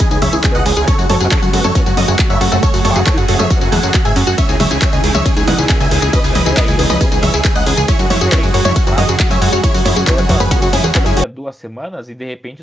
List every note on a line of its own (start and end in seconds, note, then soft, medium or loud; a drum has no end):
0.00 7.84 C#3 medium
0.00 0.84 E3 medium
0.00 4.34 G#3 medium
0.00 0.05 C#4 loud
0.00 0.84 D#4 medium
0.00 0.84 E4 medium
0.00 0.08 G#4 medium
0.00 kick loud
0.00 closed hi-hat loud
0.00 tambourine medium
0.11 0.18 C#2 medium
0.11 0.16 D#4 medium
0.11 0.19 G#4 medium
0.11 closed hi-hat soft
0.11 tambourine soft
0.22 0.29 C#2 loud
0.22 0.27 G#4 medium
0.22 0.30 C#5 medium
0.22 0.30 E5 medium
0.22 0.30 E5 loud
0.22 open hi-hat loud
0.22 mid tom medium
0.33 0.40 C#2 medium
0.33 0.36 E4 loud
0.33 0.41 G#4 medium
0.33 closed hi-hat soft
0.33 tambourine medium
0.44 0.52 C#4 medium
0.44 0.52 G#4 medium
0.44 kick loud
0.44 clap loud
0.44 closed hi-hat medium
0.44 tambourine medium
0.55 0.62 C#2 medium
0.55 0.63 D#5 medium
0.55 0.62 F#5 loud
0.55 0.63 F#5 medium
0.55 closed hi-hat soft
0.55 tambourine soft
0.66 0.73 C#2 loud
0.66 0.73 G#4 medium
0.66 0.71 G#4 medium
0.66 0.74 G#4 medium
0.66 open hi-hat loud
0.77 0.83 C#2 medium
0.77 0.84 G#4 medium
0.77 0.82 G#4 loud
0.77 closed hi-hat soft
0.77 tambourine medium
0.88 4.35 F#3 medium
0.88 4.35 A3 medium
0.88 0.93 C#4 loud
0.88 2.61 F#4 medium
0.88 0.95 A4 medium
0.88 0.95 C#5 medium
0.88 0.95 C#5 loud
0.88 kick loud
0.88 closed hi-hat medium
0.88 tambourine medium
0.98 1.05 F#2 medium
0.98 1.06 F#4 medium
0.98 1.04 F#4 medium
0.98 1.06 F#4 medium
0.98 closed hi-hat soft
0.98 tambourine soft
1.09 1.16 F#2 loud
1.09 1.17 A4 medium
1.09 1.15 A4 medium
1.09 1.17 C#5 medium
1.09 open hi-hat loud
1.09 mid tom medium
1.20 1.27 F#2 loud
1.20 1.28 F#4 medium
1.20 1.24 G#4 loud
1.20 closed hi-hat soft
1.20 tambourine medium
1.31 1.39 C#4 medium
1.31 1.39 A4 medium
1.31 1.39 C#5 medium
1.31 1.39 C#5 loud
1.31 kick loud
1.31 clap loud
1.31 closed hi-hat medium
1.31 tambourine medium
1.42 1.49 F#2 medium
1.42 1.50 F#4 medium
1.42 1.50 F#5 medium
1.42 closed hi-hat soft
1.42 tambourine soft
1.53 1.60 F#2 loud
1.53 1.61 F#4 medium
1.53 1.59 A4 medium
1.53 open hi-hat loud
1.64 1.71 F#2 medium
1.64 1.70 A4 loud
1.64 1.72 A4 medium
1.64 1.72 C#5 loud
1.64 closed hi-hat soft
1.64 mid tom medium
1.64 tambourine medium
1.75 1.80 C#4 loud
1.75 1.83 F#4 medium
1.75 kick loud
1.75 closed hi-hat medium
1.75 tambourine medium
1.86 1.93 F#2 medium
1.86 1.91 F#4 medium
1.86 1.94 F#4 medium
1.86 closed hi-hat soft
1.86 tambourine soft
1.97 2.04 F#2 loud
1.97 2.05 F#4 medium
1.97 2.02 A4 medium
1.97 2.05 D#5 loud
1.97 2.05 D#5 medium
1.97 open hi-hat loud
1.97 mid tom medium
2.08 2.15 F#2 medium
2.08 2.16 F#4 medium
2.08 2.11 G#4 loud
2.08 closed hi-hat soft
2.08 tambourine medium
2.19 2.27 C#4 medium
2.19 2.27 F#4 medium
2.19 kick loud
2.19 clap loud
2.19 closed hi-hat medium
2.19 tambourine soft
2.30 2.37 F#2 medium
2.30 2.38 C#5 medium
2.30 2.38 E5 loud
2.30 2.38 F#5 medium
2.30 closed hi-hat soft
2.30 tambourine soft
2.41 2.48 F#2 loud
2.41 2.49 F#4 medium
2.41 2.46 A4 medium
2.41 open hi-hat loud
2.52 2.59 F#2 medium
2.52 2.59 F#4 medium
2.52 2.60 F#4 medium
2.52 2.57 A4 loud
2.52 closed hi-hat soft
2.52 tambourine medium
2.63 2.68 C#4 loud
2.63 4.36 G#4 medium
2.63 2.71 A4 medium
2.63 2.70 C#5 loud
2.63 2.71 C#5 medium
2.63 kick loud
2.63 closed hi-hat medium
2.63 tambourine medium
2.74 2.81 F#2 medium
2.74 2.81 F#4 medium
2.74 2.79 F#4 medium
2.74 2.81 F#4 medium
2.74 open hi-hat medium
2.74 tambourine soft
2.85 2.92 F#2 loud
2.85 2.90 A4 medium
2.85 2.92 A4 medium
2.85 2.92 C#5 medium
2.85 2.93 C#5 medium
2.85 open hi-hat loud
2.85 mid tom medium
2.96 3.03 F#2 medium
2.96 3.03 F#4 medium
2.96 2.99 G#4 loud
2.96 closed hi-hat soft
2.96 tambourine medium
3.07 3.14 C#4 medium
3.07 3.14 A4 medium
3.07 3.14 C#5 loud
3.07 kick loud
3.07 clap loud
3.07 closed hi-hat medium
3.07 tambourine medium
3.17 3.24 F#2 medium
3.17 3.25 F#4 medium
3.17 3.25 F#5 medium
3.17 closed hi-hat soft
3.17 tambourine soft
3.28 3.35 F#2 loud
3.28 3.36 F#4 medium
3.28 3.34 A4 medium
3.28 open hi-hat loud
3.39 3.46 F#2 loud
3.39 3.45 A4 loud
3.39 3.47 C#5 medium
3.39 3.47 E5 medium
3.39 3.47 E5 loud
3.39 mid tom medium
3.39 tambourine medium
3.50 3.56 C#4 loud
3.50 3.58 F#4 medium
3.50 kick loud
3.50 closed hi-hat medium
3.50 tambourine medium
3.61 3.68 F#2 medium
3.61 3.69 F#4 medium
3.61 3.67 F#4 medium
3.61 closed hi-hat soft
3.61 tambourine soft
3.72 3.79 E2 loud
3.72 3.76 G#4 medium
3.72 3.80 A4 medium
3.72 3.80 F#5 medium
3.72 3.80 F#5 loud
3.72 open hi-hat loud
3.72 mid tom medium
3.83 3.90 F#2 medium
3.83 3.91 F#4 medium
3.83 3.86 C#5 medium
3.83 closed hi-hat soft
3.83 tambourine medium
3.94 4.02 F#4 medium
3.94 3.99 G#4 medium
3.94 kick loud
3.94 clap loud
3.94 closed hi-hat medium
3.94 tambourine medium
4.05 4.12 G#2 medium
4.05 4.10 G#4 loud
4.05 4.13 E5 medium
4.05 4.13 G#5 loud
4.05 closed hi-hat soft
4.05 tambourine soft
4.16 4.23 F#2 loud
4.16 4.21 C#4 medium
4.16 4.24 F#4 medium
4.16 open hi-hat loud
4.27 4.34 F#2 medium
4.27 4.35 F#4 medium
4.27 4.35 F#4 loud
4.27 4.35 F#4 medium
4.27 closed hi-hat soft
4.27 tambourine medium
4.38 7.85 E3 medium
4.38 11.24 G#3 medium
4.38 4.43 C#4 loud
4.38 7.85 D#4 medium
4.38 7.85 E4 medium
4.38 4.46 C#5 medium
4.38 4.46 E5 loud
4.38 4.46 E5 medium
4.38 kick loud
4.38 closed hi-hat medium
4.38 ride medium
4.38 tambourine medium
4.49 4.56 C#2 medium
4.49 4.54 D#4 medium
4.49 4.57 G#4 medium
4.49 closed hi-hat soft
4.49 tambourine soft
4.60 4.67 C#2 loud
4.60 4.65 G#4 medium
4.60 4.67 C#5 medium
4.60 4.68 E5 medium
4.60 open hi-hat loud
4.60 mid tom medium
4.71 4.78 C#2 loud
4.71 4.74 E4 loud
4.71 4.78 G#4 medium
4.71 4.79 G#4 medium
4.71 closed hi-hat soft
4.71 tambourine medium
4.82 4.90 C#4 medium
4.82 4.90 C#5 medium
4.82 4.90 E5 medium
4.82 4.90 E5 loud
4.82 kick loud
4.82 clap loud
4.82 closed hi-hat loud
4.82 ride medium
4.82 tambourine medium
4.93 5.00 C#2 medium
4.93 5.00 G#4 medium
4.93 5.01 G#4 medium
4.93 5.01 D#5 medium
4.93 closed hi-hat soft
4.93 tambourine soft
5.04 5.11 C#2 loud
5.04 5.09 G#4 medium
5.04 5.11 G#4 medium
5.04 open hi-hat loud
5.14 5.22 C#2 medium
5.14 5.20 G#4 loud
5.14 5.22 C#5 medium
5.14 5.22 E5 loud
5.14 5.22 E5 medium
5.14 closed hi-hat soft
5.14 mid tom medium
5.14 tambourine medium
5.25 5.31 C#4 loud
5.25 5.33 G#4 medium
5.25 kick loud
5.25 closed hi-hat medium
5.25 ride medium
5.25 tambourine medium
5.36 5.43 C#2 medium
5.36 5.42 D#4 medium
5.36 5.44 G#4 medium
5.36 closed hi-hat soft
5.36 tambourine soft
5.47 5.54 C#2 loud
5.47 5.53 G#4 medium
5.47 5.55 D#5 medium
5.47 5.55 F#5 loud
5.47 open hi-hat loud
5.47 mid tom medium
5.58 5.65 C#2 medium
5.58 5.62 E4 medium
5.58 5.66 G#4 medium
5.58 closed hi-hat soft
5.58 tambourine medium
5.69 5.77 C#4 medium
5.69 5.77 G#4 medium
5.69 kick loud
5.69 clap loud
5.69 closed hi-hat medium
5.69 ride medium
5.69 tambourine medium
5.80 5.87 C#2 medium
5.80 5.88 D#5 medium
5.80 5.88 E5 medium
5.80 5.88 G#5 medium
5.80 5.88 G#5 loud
5.80 closed hi-hat soft
5.80 tambourine soft
5.91 5.98 C#2 loud
5.91 5.97 G#4 medium
5.91 5.99 G#4 medium
5.91 open hi-hat loud
6.02 6.09 C#2 medium
6.02 6.07 G#4 loud
6.02 6.10 G#4 medium
6.02 closed hi-hat soft
6.02 tambourine medium
6.13 6.18 C#4 loud
6.13 6.21 B4 medium
6.13 6.21 D#5 medium
6.13 6.21 D#5 loud
6.13 kick loud
6.13 closed hi-hat medium
6.13 ride medium
6.13 tambourine medium
6.24 6.31 C#2 medium
6.24 6.29 D#4 medium
6.24 6.32 G#4 medium
6.24 open hi-hat medium
6.24 tambourine soft
6.35 6.42 C#2 loud
6.35 6.40 G#4 medium
6.35 6.43 B4 medium
6.35 6.43 D#5 medium
6.35 open hi-hat loud
6.35 mid tom medium
6.46 6.53 C#2 loud
6.46 6.49 E4 loud
6.46 6.54 G#4 medium
6.46 closed hi-hat soft
6.46 tambourine medium
6.57 6.65 C#4 medium
6.57 6.65 B4 medium
6.57 6.65 D#5 medium
6.57 kick loud
6.57 clap loud
6.57 closed hi-hat loud
6.57 ride medium
6.57 tambourine medium
6.68 6.75 C#2 medium
6.68 6.76 G#4 medium
6.68 6.76 D#5 medium
6.68 closed hi-hat soft
6.68 tambourine soft
6.79 6.86 C#2 loud
6.79 6.84 G#4 medium
6.79 6.87 G#4 medium
6.79 open hi-hat loud
6.90 6.97 C#2 loud
6.90 6.95 G#4 loud
6.90 6.98 B4 medium
6.90 6.98 D#5 loud
6.90 mid tom medium
6.90 tambourine medium
7.01 7.06 C#4 loud
7.01 7.09 G#4 medium
7.01 kick loud
7.01 closed hi-hat medium
7.01 ride medium
7.01 tambourine medium
7.11 7.19 C#2 medium
7.11 7.17 D#4 medium
7.11 7.19 G#4 medium
7.11 7.20 G#4 medium
7.11 closed hi-hat soft
7.11 tambourine soft
7.23 7.30 C#2 loud
7.23 7.28 G#4 medium
7.23 7.30 C#5 medium
7.23 7.30 E5 loud
7.23 open hi-hat loud
7.23 mid tom medium
7.34 7.41 C#2 medium
7.34 7.37 E4 loud
7.34 7.41 G#4 medium
7.34 closed hi-hat soft
7.34 tambourine medium
7.45 7.52 C#4 medium
7.45 7.52 G#4 medium
7.45 kick loud
7.45 clap loud
7.45 closed hi-hat medium
7.45 ride medium
7.45 tambourine medium
7.55 7.62 C#2 medium
7.55 7.63 D#5 medium
7.55 7.63 F#5 loud
7.55 closed hi-hat soft
7.55 tambourine soft
7.66 7.73 C#2 loud
7.66 7.74 G#4 medium
7.66 7.72 G#4 medium
7.66 7.74 G#4 medium
7.66 open hi-hat loud
7.77 7.84 C#2 medium
7.77 7.85 G#4 medium
7.77 7.83 G#4 loud
7.77 7.85 G#4 medium
7.77 closed hi-hat soft
7.77 tambourine medium
7.88 11.24 C#3 medium
7.88 11.24 F#3 medium
7.88 7.94 C#4 loud
7.88 7.96 E4 medium
7.88 11.24 F#4 medium
7.88 11.24 G#4 medium
7.88 7.96 C#5 loud
7.88 7.96 C#5 medium
7.88 kick loud
7.88 closed hi-hat medium
7.88 ride medium
7.88 tambourine medium
7.99 8.06 F#2 medium
7.99 8.07 F#4 medium
7.99 8.05 F#4 medium
7.99 8.07 F#4 medium
7.99 closed hi-hat soft
7.99 tambourine soft
8.10 8.17 F#2 loud
8.10 8.18 E4 medium
8.10 8.15 C#5 medium
8.10 8.18 C#5 medium
8.10 open hi-hat loud
8.10 mid tom medium
8.21 8.28 F#2 loud
8.21 8.29 F#4 medium
8.21 8.24 G#4 loud
8.21 closed hi-hat soft
8.21 tambourine medium
8.32 8.40 C#4 medium
8.32 8.40 E4 medium
8.32 8.40 C#5 medium
8.32 8.40 C#5 loud
8.32 kick loud
8.32 clap loud
8.32 closed hi-hat loud
8.32 ride medium
8.32 tambourine medium
8.43 8.50 F#2 medium
8.43 8.51 F#4 medium
8.43 8.51 G#5 medium
8.43 closed hi-hat soft
8.43 tambourine soft
8.54 8.61 F#2 loud
8.54 8.62 F#4 medium
8.54 8.59 C#5 medium
8.54 open hi-hat loud
8.65 8.72 F#2 medium
8.65 8.73 E4 medium
8.65 8.70 C#5 loud
8.65 8.73 C#5 loud
8.65 closed hi-hat soft
8.65 mid tom medium
8.65 tambourine medium
8.76 8.81 C#4 loud
8.76 8.84 F#4 medium
8.76 kick loud
8.76 closed hi-hat loud
8.76 ride medium
8.76 tambourine medium
8.87 8.94 F#2 medium
8.87 8.95 F#4 medium
8.87 8.92 F#4 medium
8.87 8.95 F#4 medium
8.87 closed hi-hat soft
8.87 tambourine soft
8.98 9.05 F#2 loud
8.98 9.05 F#4 medium
8.98 9.03 C#5 medium
8.98 9.05 D#5 medium
8.98 9.06 D#5 loud
8.98 open hi-hat loud
8.98 mid tom medium
9.09 9.16 F#2 medium
9.09 9.17 F#4 medium
9.09 9.12 G#4 loud
9.09 closed hi-hat soft
9.09 tambourine medium
9.20 9.28 C#4 medium
9.20 9.27 F#4 medium
9.20 9.28 F#4 medium
9.20 kick loud
9.20 clap loud
9.20 closed hi-hat loud
9.20 ride medium
9.20 tambourine medium
9.31 9.38 F#2 medium
9.31 9.38 C#5 medium
9.31 9.38 E5 medium
9.31 9.38 E5 loud
9.31 9.39 G#5 medium
9.31 closed hi-hat soft
9.31 tambourine soft
9.42 9.48 F#2 loud
9.42 9.49 F#4 medium
9.42 9.47 C#5 medium
9.42 open hi-hat loud
9.53 9.59 F#2 medium
9.53 9.60 F#4 medium
9.53 9.58 C#5 loud
9.53 closed hi-hat soft
9.53 tambourine medium
9.63 9.69 C#4 loud
9.63 9.71 E4 medium
9.63 9.71 C#5 loud
9.63 9.71 C#5 medium
9.63 kick loud
9.63 closed hi-hat loud
9.63 ride medium
9.63 tambourine soft
9.74 9.81 F#2 medium
9.74 9.80 F#4 medium
9.74 9.82 F#4 medium
9.74 open hi-hat medium
9.74 tambourine soft
9.85 9.92 F#2 loud
9.85 9.93 E4 medium
9.85 9.91 C#5 medium
9.85 9.93 C#5 medium
9.85 open hi-hat loud
9.85 mid tom medium
9.96 10.03 F#2 loud
9.96 10.04 F#4 medium
9.96 9.99 G#4 loud
9.96 closed hi-hat soft
9.96 tambourine medium
10.07 10.15 C#4 medium
10.07 10.15 E4 medium
10.07 10.15 C#5 medium
10.07 10.15 C#5 loud
10.07 kick loud
10.07 clap loud
10.07 closed hi-hat loud
10.07 ride medium
10.07 tambourine medium
10.18 10.25 F#2 medium
10.18 10.26 F#4 medium
10.18 10.26 G#5 medium
10.18 closed hi-hat soft
10.18 tambourine soft
10.29 10.36 F#2 medium
10.29 10.37 F#4 medium
10.29 10.34 C#5 medium
10.29 kick medium
10.29 open hi-hat loud
10.40 10.47 F#2 loud
10.40 10.48 G#4 medium
10.40 10.48 B4 medium
10.40 10.48 B4 loud
10.40 10.45 C#5 loud
10.40 closed hi-hat soft
10.40 mid tom medium
10.40 tambourine medium
10.51 10.56 C#4 loud
10.51 10.59 F#4 medium
10.51 kick loud
10.51 closed hi-hat loud
10.51 ride medium
10.51 tambourine medium
10.51 swell medium
10.62 10.69 F#2 medium
10.62 10.67 F#4 medium
10.62 10.70 F#4 medium
10.62 closed hi-hat soft
10.62 tambourine soft
10.73 10.80 F#2 loud
10.73 10.81 E4 medium
10.73 10.81 G#4 loud
10.73 10.81 G#4 medium
10.73 10.78 C#5 medium
10.73 open hi-hat loud
10.73 mid tom medium
10.84 10.91 E2 medium
10.84 10.92 F#4 medium
10.84 10.87 G#4 loud
10.84 closed hi-hat soft
10.84 tambourine medium
10.95 11.03 C#4 medium
10.95 11.03 F#4 medium
10.95 kick loud
10.95 clap loud
10.95 closed hi-hat loud
10.95 ride medium
10.95 tambourine medium
11.06 11.13 F#2 loud
11.06 11.14 E4 medium
11.06 11.14 G#4 loud
11.06 11.14 G#4 medium
11.06 11.14 G#5 medium
11.06 closed hi-hat soft
11.06 tambourine soft
11.17 11.24 F#1 loud
11.17 11.24 F#4 medium
11.17 11.22 C#5 medium
11.17 open hi-hat loud